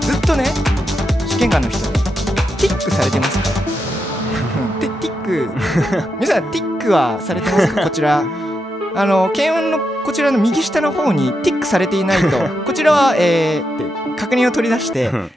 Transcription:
Already playing: A3 D4 A4
0.02 A1, open hi-hat, shekere
0.13 A1 F#3, closed hi-hat, shekere
0.23 A4, kick, closed hi-hat, shekere
0.34 G1 G3 D4, closed hi-hat, shekere
0.45 G1 G3 D4, open hi-hat, shekere
0.56 G1 D4, closed hi-hat, shekere
0.65 G4, kick, clap, closed hi-hat, shekere
0.77 G1 F#3 D4, closed hi-hat, shekere
0.88 G1 D4, open hi-hat, shekere
0.98 G1 G3 E4, closed hi-hat, shekere
1.09 G3, kick, closed hi-hat, shekere
1.20 G1, closed hi-hat, shekere
1.30 G2, open hi-hat, shekere
1.41 D1 F#3, closed hi-hat, shekere
1.52 kick, clap, closed hi-hat, shekere
1.62 G1 G3, closed hi-hat, shekere
1.73 G1 G3, open hi-hat, shekere
1.84 G1, closed hi-hat, shekere
1.95 G4, kick, closed hi-hat, shekere
2.05 G1 F#3 G3, closed hi-hat, shekere
2.16 G1 G3, open hi-hat, shekere
2.27 G1 G3, closed hi-hat, shekere
2.38 G3 B4, kick, clap, closed hi-hat, shekere
2.48 B1 G3, closed hi-hat, shekere
2.59 B1 G3, open hi-hat, shekere
2.69 B1 F#3 D5, closed hi-hat, shekere
2.80 closed hi-hat, shekere
2.91 G2 G3, open hi-hat, shekere
3.02 G2, clap, open hi-hat, zap, shekere
3.12 G2 A3, closed hi-hat, shekere
3.23 clap, closed hi-hat, shekere
3.34 G1 G3, closed hi-hat, shekere
3.45 G1, open hi-hat, shekere
3.55 G1 G3, closed hi-hat, shekere
3.66 A3 E4 A4, downlifter
3.77 A3
3.88 A3
3.98 A3
4.09 D4
4.20 A3
4.30 A3
4.41 A3
5.38 A4
5.48 A3
5.59 A3
5.70 A3
5.80 G#4
5.91 A3
6.02 A3
6.13 E4
7.09 A4
7.20 A3
7.31 A3
7.41 A3
7.52 G#4
7.63 A3
7.73 A3
7.84 E4
8.81 G#4
8.91 A3
9.02 A3
9.13 A3
9.23 A4
9.34 A3
9.45 A3
9.55 C#5
10.52 G4
10.63 G3
10.73 G3
10.84 G3
10.95 F#4
11.05 G3
11.16 G3
11.27 D4
12.23 G4
12.34 G3
12.45 G3
12.55 G3
12.66 F#4
12.77 G3
12.88 G3
12.98 D4
13.95 A4, riser
14.05 D4
14.16 D4
14.27 D4
14.38 G4
14.48 D4
14.59 D4
14.70 E4

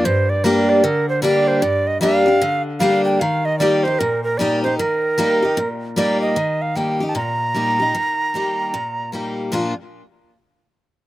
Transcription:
0.05 G2 C5
0.29 D5
0.44 G3 A#3 D4 G4 A#4
0.69 D5
0.84 D3 A#4
1.09 C5
1.22 G3 A#3 D4 G4 D5
1.48 C5
1.62 G2 D5
1.87 D#5
2.01 G3 A#3 D4 G4 F5
2.26 D4 G4
2.42 D3
2.80 G3 A#3 D4 G4 F5
3.05 G5
3.20 D#3 F5
3.45 D#5
3.59 G3 A#3 D#4 G4 D5
3.83 G4 C5
3.87 D#4
3.99 A#2 A#4
4.24 A#4
4.38 G3 A#3 D#4 G4 D5
4.63 D#4 G4 C5
4.78 D#3 A#4
5.18 G3 A#3 D#4 G4
5.43 D#4 G4
5.57 A#2
5.96 G3 A#3 D#4 G4 D5
6.22 D#5
6.36 D#3
6.62 F5
6.75 G3 A#3 D#4 G4 G5
7.00 D#4 G4
7.09 A5
7.15 A#2 A#5
7.54 G3 A#3 D#4 G4
7.80 D#4 G4
7.95 D#3
8.34 G3 A#3 D#4 G4
8.74 A#2
9.12 G3 A#3 D#4 G4
9.52 A#2 F3 A#3 D4 F4

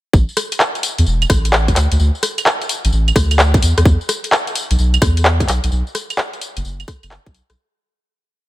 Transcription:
0.13 A1, kick, tambourine
0.29 tambourine
0.37 cross-stick, open hi-hat, tambourine
0.52 closed hi-hat, tambourine
0.60 clap, tambourine
0.75 closed hi-hat, tambourine
0.83 open hi-hat, tambourine
0.98 E2, closed hi-hat, tambourine
1.06 E1, tambourine
1.22 closed hi-hat, tambourine, claves
1.30 A1, kick, cross-stick, open hi-hat, tambourine
1.45 closed hi-hat, tambourine
1.53 clap, tambourine
1.68 kick, closed hi-hat, tambourine
1.76 D2, clap, open hi-hat, tambourine
1.92 D2, closed hi-hat, tambourine
1.99 D2, tambourine
2.15 tambourine
2.23 cross-stick, open hi-hat, tambourine
2.38 closed hi-hat, tambourine, claves
2.46 clap, tambourine
2.62 closed hi-hat, tambourine
2.69 open hi-hat, tambourine
2.85 A1, closed hi-hat, tambourine
2.93 A1, tambourine
3.08 closed hi-hat, tambourine, claves
3.16 D2, kick, cross-stick, open hi-hat, tambourine
3.31 closed hi-hat, tambourine, claves
3.39 clap, tambourine
3.54 kick, closed hi-hat, tambourine
3.62 E2, open hi-hat, tambourine
3.77 E2, cross-stick, closed hi-hat, tambourine
3.85 E2, kick, tambourine
4.01 tambourine
4.09 cross-stick, open hi-hat, tambourine
4.24 closed hi-hat, tambourine
4.32 clap, tambourine
4.47 closed hi-hat, tambourine
4.55 open hi-hat, tambourine
4.71 B1, closed hi-hat, tambourine
4.79 B1, tambourine
4.94 closed hi-hat, tambourine, claves
5.02 E2, kick, cross-stick, open hi-hat, tambourine
5.17 closed hi-hat, tambourine
5.25 clap, tambourine
5.40 kick, closed hi-hat, tambourine
5.48 B1, clap, open hi-hat, tambourine
5.64 B1, closed hi-hat, tambourine
5.72 B1, tambourine
5.87 tambourine
5.95 cross-stick, open hi-hat, tambourine
6.10 closed hi-hat, tambourine, claves
6.18 clap, tambourine
6.33 closed hi-hat, tambourine
6.41 open hi-hat, tambourine
6.57 F#1, closed hi-hat, tambourine
6.65 F#1, tambourine
6.80 closed hi-hat, tambourine, claves
6.88 kick, cross-stick, open hi-hat, tambourine
7.03 F#1, closed hi-hat, tambourine, claves
7.11 clap, tambourine
7.26 B1, kick, closed hi-hat, tambourine
7.34 open hi-hat, tambourine
7.50 B1, cross-stick, closed hi-hat, tambourine

